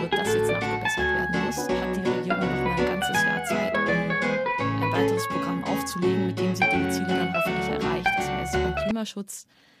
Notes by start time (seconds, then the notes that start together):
Already playing: E1
0.12 G#4
0.24 A1 D3 A3 D4 F#4 A4
0.49 D5
0.61 D3 A3 D4 F#4 A4 F#5
0.85 A5
0.97 D2 D3 A3 D4 F#4 A4 G#5
1.33 D3 A3 D4 F#4 A4
1.56 B3 C#4 D4 F#4 B4
1.69 B1 B2 F#3 B3 D4 F#4 C#5
2.05 B1 B2 F#3 B3 D4 F#4 C#5
2.28 B3 C#4 D4 F#4 B4 F5
2.41 C#2 B2 F#3 B3 D4 F#4 C#5 F#5
2.66 B4
2.77 D2 B2 F#3 B3 D4 F#4 C#5 D5
3.02 F#5
3.13 E2 E3 G#3 B3 E4 G#4 G#5
3.37 F#5
3.50 E3 G#3 B3 E4 G#4 E5
3.72 G#3 B3 E4 G#4 B4 C#5
3.86 B1 E3 G#3 B3 E4 G#4 D5
4.10 C#5
4.21 E3 G#3 B3 E4 G#4 C5
4.46 B4
4.58 A1 C#3 E3 A3 C#4 G#4 C#5
4.83 B4
4.94 C#3 E3 A3 C#4 G#4 A4
5.17 C#5
5.30 E1 C#3 E3 A3 C#4 G#4
5.66 C#3 E3 A3 C#4 G#4
6.02 A1 C#3 F#3 A3 C#4 F#4
6.37 C#3 F#3 A3 C#4 F#4
6.61 A3 C#4 F#4 A4 C#5 G5
6.73 F#2 C#3 F#3 A3 C#4 F#4 F#5
7.08 C#3 F#3 A3 C#4 F#4 F#5
7.34 E5
7.45 D2 D3 F#3 A3 D4 F#4 F#5
7.68 A3 D4 F#4 A4 D5
7.81 B1 D3 F#3 A3 D4 F#4
8.06 G5
8.17 C#2 D3 F#3 A3 D4 F#4 F#5
8.53 D2 D3 F#3 A3 D4 F#4 F#5
8.77 E5